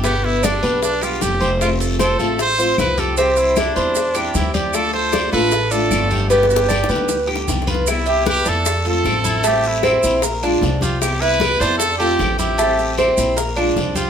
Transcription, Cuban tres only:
\new Staff \with { instrumentName = "Cuban tres" } { \time 4/4 \key c \major \tempo 4 = 153 b4 d'8 b'4 g'4 c''8~ | c''8 a'8 c''8 a'4 c''4 g'8 | c'4 e'8 c''4 g'4 d''8~ | d''8 a'8 d''8 a'4 d''4 g'8 |
b4 d'8 b'4 g'4 b'8 | r8 e'8 b'8 d'4 a'4 e'8 | a4 c'4 bes'8 d'4 g'8~ | g'8 e'8 b'8 d'4 a'4 e'8 |
a4 c'4 bes'8 d'4 g'8 | }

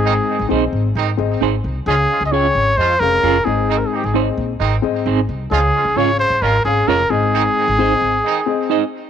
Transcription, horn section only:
\new Staff \with { instrumentName = "Horn section" } { \time 4/4 \key aes \major \tempo 4 = 132 <ees aes c' ees'>16 r16 <ees aes c' ees'>16 r4 r16 <ees aes c' ees'>8 r4. | <f aes des' f'>16 r16 <f aes des' f'>16 r4 r16 <f aes des' f'>8 r4. | <ees aes c' ees'>16 r16 <ees aes c' ees'>16 r4 r16 <ees aes c' ees'>8 r4. | <f aes des' f'>16 r16 <f aes des' f'>16 r4 r16 <f aes des' f'>8 r4. |
<ees aes c' ees'>16 r16 <ees aes c' ees'>16 r4 r16 <ees aes c' ees'>8 r4. | }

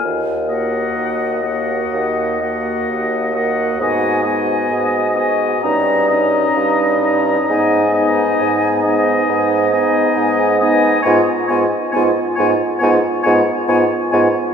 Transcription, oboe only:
\new Staff \with { instrumentName = "Oboe" } { \time 4/4 \key aes \dorian \tempo 4 = 66 r8 ees''4 ees''4 ees''4 ees''8 | ees''8 ees''4 ees''8 ees''8 ees''4 ees''8 | ees''8 ees''4 ees''4 ees''4 ees''8 | \key cis \mixolydian cis''8 cis''8 cis''8 cis''8 cis''8 cis''8 cis''8 cis''8 | }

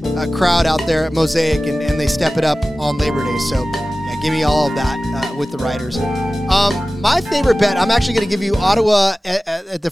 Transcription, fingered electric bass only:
\new Staff \with { instrumentName = "Fingered electric bass" } { \clef bass \time 4/4 \key g \dorian \tempo 4 = 81 c,4.~ c,16 r4 c,16 r8 d,8 | g,,4.~ g,,16 r4 bes,,16 r8 d,8 | g,,4.~ g,,16 r4 g,,16 r8 d,8 | }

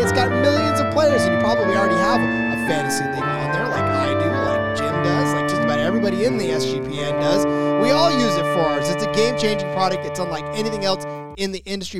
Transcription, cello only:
\new Staff \with { instrumentName = "Cello" } { \clef bass \time 3/4 \key d \minor \tempo 4 = 97 g,4 a,4 bes,4 | a,4 bes,4 cis4 | d4 g,4 a,4 | d4 bes,4 c4 |
d2.~ | d2. | }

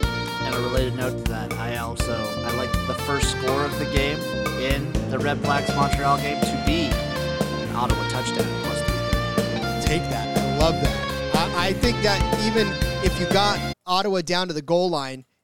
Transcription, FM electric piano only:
<<
  \new Staff \with { instrumentName = "FM electric piano" } { \time 4/4 \key f \mixolydian \tempo 4 = 122 <bes d' f' d''>8. <bes d' f' d''>4 r16 <bes d' f' d''>4.~ <bes d' f' d''>16 r16 | <a d' f' c''>8. <a d' f' c''>4.~ <a d' f' c''>16 r4 <a d' f' c''>8 | <bes ees' g' c''>8. <bes ees' g' c''>4 r16 <a e' g' cis''>4.~ <a e' g' cis''>16 r16 | \key d \minor <a d' f' c''>8. <a d' f' c''>8. <a d' f' c''>4. r16 <a d' f' c''>16 <a d' f' c''>8 |
<d' f' a' bes'>8. <bes d' f' bes'>8. <d' f' a' bes'>4. r16 <a d' f' bes'>16 <a d' f' bes'>8 | <aes des' f' c''>8. <aes des' f' c''>8. <aes des' f' c''>4. r16 <aes des' f' c''>16 <aes des' f' c''>8 | <a d' f' c''>8. <a d' f' c''>8. <a d' f' c''>4. r16 <a d' f' c''>16 <a d' f' c''>8 | }
  \new Staff \with { instrumentName = "FM electric piano" } { \clef bass \time 4/4 \key f \mixolydian bes,4. r2 r8 | r1 | c4. r8 a,4. r8 | \key d \minor d4. r2 r8 |
bes,4. r2 r8 | des4. r2 r8 | c4. r2 r8 | }
>>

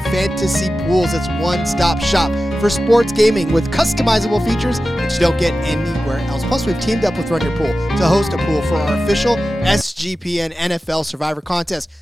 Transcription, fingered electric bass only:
\new Staff \with { instrumentName = "Fingered electric bass" } { \clef bass \time 4/4 \key des \lydian \tempo 4 = 122 des,8 r16 des,16 ees,8 aes,,8 des,8 ees,4 des,8 | des,2. c,8 aes,,8 | bes,,8 r16 bes,,16 c,8 f,,8 bes,,8 d,8 c,8 aes,,8 | bes,,2. aes,,8 bes,,8 |
des,8. f,16 des,8 ees,4 des,4 bes,,8 | }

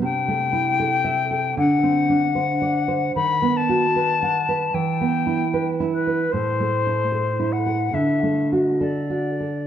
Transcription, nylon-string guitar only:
\new Staff \with { instrumentName = "Nylon-string guitar" } { \time 4/4 \key d \mixolydian \tempo 4 = 76 \tuplet 3/2 { c8 a8 e'8 a'8 e''8 a'8 d8 c'8 d'8 c''8 d''8 c''8 } | \tuplet 3/2 { dis8 b8 fis'8 b'8 fis''8 b'8 e8 b8 e'8 b'8 e'8 b'8 } | \tuplet 3/2 { a,8 a8 e'8 a'8 e'8 a'8 d8 a8 fis'8 a'8 fis'8 a'8 } | }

